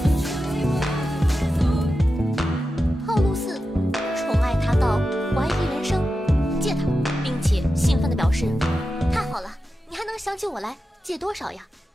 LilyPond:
<<
  \new Staff \with { instrumentName = "Synth keys" } { \time 4/4 \key d \major \tempo 4 = 77 <d fis cis' e'>2 <d a b e'>2 | <a cis' g' b'>2 <g b fis' a'>2 | <d fis cis' e'>2 <d a b e'>2 | }
  \new Staff \with { instrumentName = "Tenor saxophone" } { \time 4/4 \key d \major b8 a4 r2 r8 | r4 e'4 d'4 b8 a8~ | a4 r2 b4 | }
  \new Staff \with { instrumentName = "Fingered electric bass" } { \clef bass \time 4/4 \key d \major d,16 r8 b,16 r8. e,8 r8 a,16 e,16 r16 e,16 r16 | a,,16 r8 fis,16 r8. g,,8 r8 b,,16 g,,16 r16 g,,16 r16 | d,16 r8 b,16 r8. e,8 r8 a,16 e,16 r16 e,16 r16 | }
  \new DrumStaff \with { instrumentName = "Drums" } \drummode { \time 4/4 <hh bd>8 hh8 <hc hh>8 <hh bd>8 <hh bd>8 <hh bd>8 <hc hh>8 <hh bd>8 | <hh bd>8 hh8 <hc hh>8 <hh bd>8 <hh bd>8 hh8 <hc hh>8 hh8 | <hh bd>8 hh8 <hc hh>8 <hh bd>8 <hh bd>8 <hh bd>8 <hc hh>8 <hh bd>8 | }
>>